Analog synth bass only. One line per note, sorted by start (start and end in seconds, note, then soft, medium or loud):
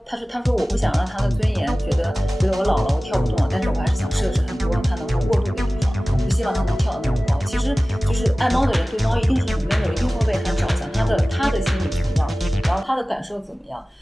0.70 0.89 G1 loud
1.18 1.37 G1 medium
1.67 1.86 G1 medium
2.16 2.35 G1 loud
2.65 2.84 G1 loud
3.14 3.33 G1 loud
3.62 3.81 G1 medium
4.11 4.30 G1 loud
4.60 4.79 G1 loud
5.09 5.28 G1 medium
5.58 5.77 G1 medium
6.06 6.25 G1 loud
6.55 6.74 G1 loud
7.04 7.23 G1 loud
7.53 7.72 G1 medium
8.01 8.20 G1 loud
8.50 8.69 F1 loud
8.99 9.18 F1 loud
9.48 9.67 F1 medium
9.96 10.15 F1 loud
10.45 10.64 F1 loud
10.94 11.13 F1 loud
11.43 11.62 F1 medium
11.92 12.11 F1 loud
12.40 12.59 F1 loud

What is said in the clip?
他说他说我不想让他的尊严觉得觉得我老了我跳不动了，但是我还是想设置很多他能够过渡的地方，嗯不希望他能跳得那么高。其实就是爱猫的人对猫一定是很温柔，一定会为他着想，他的他的心里怎么样，然后他的感受怎么样。